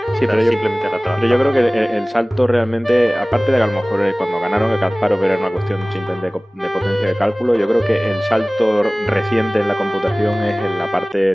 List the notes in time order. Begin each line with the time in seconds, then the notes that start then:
0.03 A#4
0.08 darbuka dum
0.14 A4
0.19 A#4, darbuka ka
0.53 A4
0.81 darbuka tek
1.03 G4, darbuka dum
1.31 darbuka tek
1.53 F4, darbuka tek
2.07 darbuka ka
2.31 darbuka dum
2.44 darbuka ka
2.85 D5
3.07 darbuka tek
3.23 A#4
3.32 C5, darbuka dum
3.57 darbuka tek
3.82 A#4, darbuka tek
4.19 A4
4.32 darbuka ka
4.56 G4, darbuka dum
4.70 darbuka ka
4.90 A#4
4.95 A4
5.04 A#4
5.23 A4
5.32 darbuka tek
5.50 A4
5.55 G4, darbuka dum
5.81 darbuka tek
6.07 darbuka tek
6.32 darbuka ka
6.58 G4, darbuka ka
6.81 B4, darbuka dum
6.93 darbuka ka
7.05 C5
7.13 C5
7.19 C5
7.28 C5
7.34 C5
7.44 C5
7.53 C5, darbuka tek
7.58 C5
7.67 C5
7.80 D5, darbuka dum
8.05 darbuka tek
8.31 C5, darbuka tek
8.40 D5
8.48 C5
8.55 darbuka ka
8.82 G#4, darbuka ka
9.06 G4, darbuka dum
9.20 darbuka ka
9.59 G4
9.82 darbuka tek
10.07 F4, darbuka dum
10.33 darbuka tek
10.58 G4, darbuka tek
10.84 darbuka ka
11.08 darbuka ka